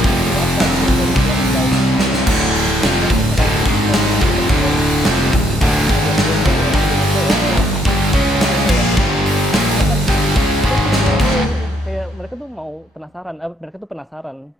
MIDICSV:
0, 0, Header, 1, 4, 480
1, 0, Start_track
1, 0, Key_signature, -1, "minor"
1, 0, Tempo, 557103
1, 38, Time_signature, 4, 2, 24, 8
1, 11898, End_track
2, 0, Start_track
2, 0, Title_t, "Overdriven electric guitar"
2, 0, Program_c, 0, 29
2, 32, Note_on_c, 0, 41, 97
2, 48, Note_on_c, 0, 48, 102
2, 61, Note_on_c, 0, 53, 97
2, 977, Note_off_c, 0, 48, 0
2, 979, Note_off_c, 0, 41, 0
2, 987, Note_on_c, 0, 48, 84
2, 994, Note_off_c, 0, 53, 0
2, 1003, Note_on_c, 0, 55, 83
2, 1017, Note_on_c, 0, 60, 92
2, 1937, Note_off_c, 0, 48, 0
2, 1945, Note_off_c, 0, 55, 0
2, 1952, Note_off_c, 0, 60, 0
2, 1955, Note_on_c, 0, 38, 97
2, 1960, Note_on_c, 0, 45, 92
2, 1966, Note_on_c, 0, 50, 114
2, 2428, Note_off_c, 0, 38, 0
2, 2431, Note_off_c, 0, 45, 0
2, 2434, Note_off_c, 0, 50, 0
2, 2440, Note_on_c, 0, 41, 89
2, 2446, Note_on_c, 0, 53, 113
2, 2447, Note_on_c, 0, 48, 94
2, 2671, Note_off_c, 0, 41, 0
2, 2674, Note_off_c, 0, 48, 0
2, 2674, Note_off_c, 0, 53, 0
2, 2676, Note_on_c, 0, 38, 53
2, 2683, Note_on_c, 0, 45, 65
2, 2868, Note_off_c, 0, 38, 0
2, 2872, Note_off_c, 0, 45, 0
2, 2914, Note_on_c, 0, 38, 83
2, 2920, Note_on_c, 0, 45, 96
2, 2923, Note_on_c, 0, 50, 105
2, 3148, Note_off_c, 0, 38, 0
2, 3151, Note_off_c, 0, 45, 0
2, 3152, Note_off_c, 0, 50, 0
2, 3158, Note_on_c, 0, 44, 85
2, 3163, Note_on_c, 0, 51, 108
2, 3167, Note_on_c, 0, 56, 111
2, 3630, Note_off_c, 0, 44, 0
2, 3632, Note_off_c, 0, 51, 0
2, 3635, Note_off_c, 0, 56, 0
2, 3637, Note_on_c, 0, 41, 90
2, 3644, Note_on_c, 0, 48, 113
2, 3649, Note_on_c, 0, 53, 109
2, 3866, Note_off_c, 0, 41, 0
2, 3870, Note_on_c, 0, 38, 100
2, 3873, Note_off_c, 0, 48, 0
2, 3875, Note_off_c, 0, 53, 0
2, 3878, Note_on_c, 0, 45, 104
2, 3878, Note_on_c, 0, 50, 106
2, 4346, Note_off_c, 0, 38, 0
2, 4350, Note_on_c, 0, 41, 92
2, 4351, Note_off_c, 0, 45, 0
2, 4351, Note_off_c, 0, 50, 0
2, 4355, Note_on_c, 0, 48, 101
2, 4362, Note_on_c, 0, 53, 98
2, 4587, Note_off_c, 0, 41, 0
2, 4589, Note_off_c, 0, 48, 0
2, 4593, Note_off_c, 0, 53, 0
2, 4598, Note_on_c, 0, 38, 63
2, 4604, Note_on_c, 0, 45, 78
2, 4790, Note_off_c, 0, 38, 0
2, 4793, Note_off_c, 0, 45, 0
2, 4832, Note_on_c, 0, 38, 81
2, 4839, Note_on_c, 0, 45, 104
2, 4843, Note_on_c, 0, 50, 112
2, 5068, Note_off_c, 0, 38, 0
2, 5072, Note_off_c, 0, 45, 0
2, 5074, Note_off_c, 0, 50, 0
2, 5076, Note_on_c, 0, 44, 92
2, 5084, Note_on_c, 0, 51, 110
2, 5086, Note_on_c, 0, 56, 102
2, 5551, Note_off_c, 0, 44, 0
2, 5555, Note_off_c, 0, 51, 0
2, 5556, Note_off_c, 0, 56, 0
2, 5558, Note_on_c, 0, 41, 99
2, 5562, Note_on_c, 0, 48, 97
2, 5565, Note_on_c, 0, 53, 99
2, 5792, Note_off_c, 0, 41, 0
2, 5794, Note_off_c, 0, 48, 0
2, 5795, Note_off_c, 0, 53, 0
2, 5802, Note_on_c, 0, 43, 89
2, 5805, Note_on_c, 0, 50, 91
2, 5812, Note_on_c, 0, 55, 121
2, 6275, Note_off_c, 0, 43, 0
2, 6276, Note_off_c, 0, 50, 0
2, 6280, Note_off_c, 0, 55, 0
2, 6284, Note_on_c, 0, 46, 81
2, 6288, Note_on_c, 0, 53, 97
2, 6296, Note_on_c, 0, 58, 95
2, 6515, Note_off_c, 0, 46, 0
2, 6518, Note_off_c, 0, 53, 0
2, 6521, Note_off_c, 0, 58, 0
2, 6529, Note_on_c, 0, 43, 64
2, 6535, Note_on_c, 0, 50, 67
2, 6718, Note_off_c, 0, 43, 0
2, 6720, Note_off_c, 0, 50, 0
2, 6771, Note_on_c, 0, 43, 97
2, 6774, Note_on_c, 0, 50, 90
2, 6783, Note_on_c, 0, 55, 101
2, 6999, Note_off_c, 0, 43, 0
2, 7001, Note_off_c, 0, 50, 0
2, 7005, Note_off_c, 0, 55, 0
2, 7006, Note_on_c, 0, 49, 103
2, 7009, Note_on_c, 0, 56, 90
2, 7015, Note_on_c, 0, 61, 109
2, 7478, Note_off_c, 0, 49, 0
2, 7479, Note_off_c, 0, 56, 0
2, 7482, Note_off_c, 0, 61, 0
2, 7485, Note_on_c, 0, 46, 82
2, 7494, Note_on_c, 0, 53, 99
2, 7495, Note_on_c, 0, 58, 108
2, 7717, Note_off_c, 0, 46, 0
2, 7722, Note_off_c, 0, 53, 0
2, 7722, Note_off_c, 0, 58, 0
2, 7735, Note_on_c, 0, 43, 96
2, 7739, Note_on_c, 0, 50, 104
2, 7746, Note_on_c, 0, 55, 111
2, 8203, Note_off_c, 0, 43, 0
2, 8205, Note_off_c, 0, 50, 0
2, 8208, Note_off_c, 0, 55, 0
2, 8211, Note_on_c, 0, 46, 90
2, 8216, Note_on_c, 0, 53, 84
2, 8222, Note_on_c, 0, 58, 84
2, 8441, Note_off_c, 0, 46, 0
2, 8443, Note_off_c, 0, 53, 0
2, 8446, Note_off_c, 0, 58, 0
2, 8450, Note_on_c, 0, 43, 61
2, 8458, Note_on_c, 0, 50, 76
2, 8640, Note_off_c, 0, 43, 0
2, 8643, Note_off_c, 0, 50, 0
2, 8689, Note_on_c, 0, 43, 89
2, 8697, Note_on_c, 0, 50, 97
2, 8697, Note_on_c, 0, 55, 99
2, 8920, Note_off_c, 0, 43, 0
2, 8924, Note_off_c, 0, 50, 0
2, 8924, Note_off_c, 0, 55, 0
2, 8927, Note_on_c, 0, 49, 85
2, 8931, Note_on_c, 0, 56, 92
2, 8941, Note_on_c, 0, 61, 100
2, 9159, Note_off_c, 0, 49, 0
2, 9161, Note_off_c, 0, 56, 0
2, 9166, Note_off_c, 0, 61, 0
2, 9173, Note_on_c, 0, 44, 93
2, 9179, Note_on_c, 0, 51, 89
2, 9183, Note_on_c, 0, 56, 90
2, 9642, Note_off_c, 0, 44, 0
2, 9645, Note_off_c, 0, 51, 0
2, 9647, Note_off_c, 0, 56, 0
2, 9651, Note_on_c, 0, 38, 105
2, 9659, Note_on_c, 0, 45, 101
2, 9663, Note_on_c, 0, 50, 102
2, 9840, Note_off_c, 0, 38, 0
2, 9844, Note_off_c, 0, 45, 0
2, 9846, Note_off_c, 0, 50, 0
2, 11898, End_track
3, 0, Start_track
3, 0, Title_t, "Fingered electric bass"
3, 0, Program_c, 1, 33
3, 35, Note_on_c, 1, 29, 90
3, 235, Note_off_c, 1, 29, 0
3, 276, Note_on_c, 1, 29, 84
3, 475, Note_off_c, 1, 29, 0
3, 525, Note_on_c, 1, 29, 96
3, 720, Note_off_c, 1, 29, 0
3, 761, Note_on_c, 1, 35, 100
3, 958, Note_off_c, 1, 35, 0
3, 1004, Note_on_c, 1, 36, 91
3, 1200, Note_off_c, 1, 36, 0
3, 1246, Note_on_c, 1, 34, 84
3, 1441, Note_off_c, 1, 34, 0
3, 1472, Note_on_c, 1, 36, 104
3, 1673, Note_off_c, 1, 36, 0
3, 1705, Note_on_c, 1, 36, 93
3, 1908, Note_off_c, 1, 36, 0
3, 1956, Note_on_c, 1, 26, 85
3, 2402, Note_off_c, 1, 26, 0
3, 2449, Note_on_c, 1, 29, 89
3, 2664, Note_off_c, 1, 29, 0
3, 2669, Note_on_c, 1, 26, 92
3, 2895, Note_off_c, 1, 26, 0
3, 2915, Note_on_c, 1, 26, 88
3, 3139, Note_off_c, 1, 26, 0
3, 3153, Note_on_c, 1, 32, 84
3, 3601, Note_off_c, 1, 32, 0
3, 3635, Note_on_c, 1, 29, 102
3, 3859, Note_off_c, 1, 29, 0
3, 3872, Note_on_c, 1, 26, 99
3, 4321, Note_off_c, 1, 26, 0
3, 4365, Note_on_c, 1, 29, 94
3, 4585, Note_off_c, 1, 29, 0
3, 4596, Note_on_c, 1, 26, 89
3, 4820, Note_off_c, 1, 26, 0
3, 4838, Note_on_c, 1, 26, 89
3, 5061, Note_off_c, 1, 26, 0
3, 5081, Note_on_c, 1, 32, 97
3, 5527, Note_off_c, 1, 32, 0
3, 5565, Note_on_c, 1, 29, 111
3, 5786, Note_off_c, 1, 29, 0
3, 5807, Note_on_c, 1, 31, 92
3, 6251, Note_off_c, 1, 31, 0
3, 6297, Note_on_c, 1, 34, 91
3, 6513, Note_off_c, 1, 34, 0
3, 6526, Note_on_c, 1, 31, 88
3, 6747, Note_off_c, 1, 31, 0
3, 6767, Note_on_c, 1, 31, 91
3, 6988, Note_off_c, 1, 31, 0
3, 7007, Note_on_c, 1, 37, 86
3, 7452, Note_off_c, 1, 37, 0
3, 7491, Note_on_c, 1, 34, 102
3, 7711, Note_off_c, 1, 34, 0
3, 7726, Note_on_c, 1, 31, 101
3, 8172, Note_off_c, 1, 31, 0
3, 8212, Note_on_c, 1, 34, 91
3, 8432, Note_off_c, 1, 34, 0
3, 8454, Note_on_c, 1, 31, 85
3, 8673, Note_off_c, 1, 31, 0
3, 8689, Note_on_c, 1, 31, 90
3, 8910, Note_off_c, 1, 31, 0
3, 8926, Note_on_c, 1, 37, 85
3, 9149, Note_off_c, 1, 37, 0
3, 9161, Note_on_c, 1, 32, 104
3, 9609, Note_off_c, 1, 32, 0
3, 9649, Note_on_c, 1, 26, 84
3, 9870, Note_off_c, 1, 26, 0
3, 11898, End_track
4, 0, Start_track
4, 0, Title_t, "Drums"
4, 33, Note_on_c, 9, 46, 88
4, 37, Note_on_c, 9, 36, 100
4, 119, Note_off_c, 9, 46, 0
4, 123, Note_off_c, 9, 36, 0
4, 274, Note_on_c, 9, 46, 68
4, 361, Note_off_c, 9, 46, 0
4, 517, Note_on_c, 9, 46, 97
4, 519, Note_on_c, 9, 38, 117
4, 603, Note_off_c, 9, 46, 0
4, 606, Note_off_c, 9, 38, 0
4, 644, Note_on_c, 9, 38, 37
4, 730, Note_off_c, 9, 38, 0
4, 760, Note_on_c, 9, 36, 81
4, 764, Note_on_c, 9, 46, 63
4, 846, Note_off_c, 9, 36, 0
4, 851, Note_off_c, 9, 46, 0
4, 1000, Note_on_c, 9, 36, 99
4, 1004, Note_on_c, 9, 46, 77
4, 1086, Note_off_c, 9, 36, 0
4, 1091, Note_off_c, 9, 46, 0
4, 1239, Note_on_c, 9, 46, 54
4, 1325, Note_off_c, 9, 46, 0
4, 1482, Note_on_c, 9, 38, 68
4, 1568, Note_off_c, 9, 38, 0
4, 1719, Note_on_c, 9, 38, 98
4, 1805, Note_off_c, 9, 38, 0
4, 1835, Note_on_c, 9, 38, 89
4, 1921, Note_off_c, 9, 38, 0
4, 1955, Note_on_c, 9, 36, 110
4, 1955, Note_on_c, 9, 49, 111
4, 2041, Note_off_c, 9, 36, 0
4, 2041, Note_off_c, 9, 49, 0
4, 2196, Note_on_c, 9, 46, 68
4, 2282, Note_off_c, 9, 46, 0
4, 2439, Note_on_c, 9, 46, 91
4, 2441, Note_on_c, 9, 38, 125
4, 2525, Note_off_c, 9, 46, 0
4, 2528, Note_off_c, 9, 38, 0
4, 2671, Note_on_c, 9, 36, 92
4, 2674, Note_on_c, 9, 46, 63
4, 2757, Note_off_c, 9, 36, 0
4, 2760, Note_off_c, 9, 46, 0
4, 2904, Note_on_c, 9, 46, 89
4, 2909, Note_on_c, 9, 36, 103
4, 2990, Note_off_c, 9, 46, 0
4, 2995, Note_off_c, 9, 36, 0
4, 3149, Note_on_c, 9, 36, 108
4, 3149, Note_on_c, 9, 46, 51
4, 3235, Note_off_c, 9, 36, 0
4, 3236, Note_off_c, 9, 46, 0
4, 3390, Note_on_c, 9, 46, 99
4, 3392, Note_on_c, 9, 38, 127
4, 3476, Note_off_c, 9, 46, 0
4, 3479, Note_off_c, 9, 38, 0
4, 3626, Note_on_c, 9, 46, 70
4, 3631, Note_on_c, 9, 36, 110
4, 3712, Note_off_c, 9, 46, 0
4, 3717, Note_off_c, 9, 36, 0
4, 3869, Note_on_c, 9, 46, 82
4, 3872, Note_on_c, 9, 36, 111
4, 3956, Note_off_c, 9, 46, 0
4, 3959, Note_off_c, 9, 36, 0
4, 4112, Note_on_c, 9, 46, 74
4, 4198, Note_off_c, 9, 46, 0
4, 4350, Note_on_c, 9, 46, 90
4, 4353, Note_on_c, 9, 38, 120
4, 4436, Note_off_c, 9, 46, 0
4, 4439, Note_off_c, 9, 38, 0
4, 4592, Note_on_c, 9, 46, 63
4, 4595, Note_on_c, 9, 36, 94
4, 4678, Note_off_c, 9, 46, 0
4, 4681, Note_off_c, 9, 36, 0
4, 4835, Note_on_c, 9, 46, 90
4, 4836, Note_on_c, 9, 36, 108
4, 4921, Note_off_c, 9, 46, 0
4, 4922, Note_off_c, 9, 36, 0
4, 5078, Note_on_c, 9, 36, 99
4, 5078, Note_on_c, 9, 46, 57
4, 5164, Note_off_c, 9, 36, 0
4, 5164, Note_off_c, 9, 46, 0
4, 5322, Note_on_c, 9, 46, 83
4, 5324, Note_on_c, 9, 38, 118
4, 5408, Note_off_c, 9, 46, 0
4, 5410, Note_off_c, 9, 38, 0
4, 5563, Note_on_c, 9, 36, 112
4, 5564, Note_on_c, 9, 46, 61
4, 5649, Note_off_c, 9, 36, 0
4, 5650, Note_off_c, 9, 46, 0
4, 5804, Note_on_c, 9, 36, 106
4, 5808, Note_on_c, 9, 46, 73
4, 5890, Note_off_c, 9, 36, 0
4, 5894, Note_off_c, 9, 46, 0
4, 6046, Note_on_c, 9, 46, 60
4, 6132, Note_off_c, 9, 46, 0
4, 6286, Note_on_c, 9, 46, 90
4, 6288, Note_on_c, 9, 38, 125
4, 6372, Note_off_c, 9, 46, 0
4, 6374, Note_off_c, 9, 38, 0
4, 6526, Note_on_c, 9, 36, 86
4, 6530, Note_on_c, 9, 46, 63
4, 6612, Note_off_c, 9, 36, 0
4, 6616, Note_off_c, 9, 46, 0
4, 6766, Note_on_c, 9, 36, 111
4, 6769, Note_on_c, 9, 46, 81
4, 6852, Note_off_c, 9, 36, 0
4, 6855, Note_off_c, 9, 46, 0
4, 7007, Note_on_c, 9, 36, 97
4, 7009, Note_on_c, 9, 46, 56
4, 7093, Note_off_c, 9, 36, 0
4, 7095, Note_off_c, 9, 46, 0
4, 7246, Note_on_c, 9, 46, 92
4, 7248, Note_on_c, 9, 38, 116
4, 7332, Note_off_c, 9, 46, 0
4, 7335, Note_off_c, 9, 38, 0
4, 7488, Note_on_c, 9, 36, 115
4, 7491, Note_on_c, 9, 57, 98
4, 7574, Note_off_c, 9, 36, 0
4, 7577, Note_off_c, 9, 57, 0
4, 7729, Note_on_c, 9, 36, 103
4, 7815, Note_off_c, 9, 36, 0
4, 7978, Note_on_c, 9, 46, 66
4, 8064, Note_off_c, 9, 46, 0
4, 8216, Note_on_c, 9, 46, 105
4, 8219, Note_on_c, 9, 38, 119
4, 8302, Note_off_c, 9, 46, 0
4, 8305, Note_off_c, 9, 38, 0
4, 8449, Note_on_c, 9, 36, 103
4, 8535, Note_off_c, 9, 36, 0
4, 8685, Note_on_c, 9, 46, 91
4, 8686, Note_on_c, 9, 36, 110
4, 8772, Note_off_c, 9, 36, 0
4, 8772, Note_off_c, 9, 46, 0
4, 8925, Note_on_c, 9, 36, 100
4, 8930, Note_on_c, 9, 46, 55
4, 9012, Note_off_c, 9, 36, 0
4, 9016, Note_off_c, 9, 46, 0
4, 9164, Note_on_c, 9, 36, 74
4, 9250, Note_off_c, 9, 36, 0
4, 9286, Note_on_c, 9, 36, 73
4, 9372, Note_off_c, 9, 36, 0
4, 9411, Note_on_c, 9, 38, 97
4, 9498, Note_off_c, 9, 38, 0
4, 9532, Note_on_c, 9, 43, 97
4, 9618, Note_off_c, 9, 43, 0
4, 9647, Note_on_c, 9, 36, 99
4, 9656, Note_on_c, 9, 49, 84
4, 9733, Note_off_c, 9, 36, 0
4, 9742, Note_off_c, 9, 49, 0
4, 11898, End_track
0, 0, End_of_file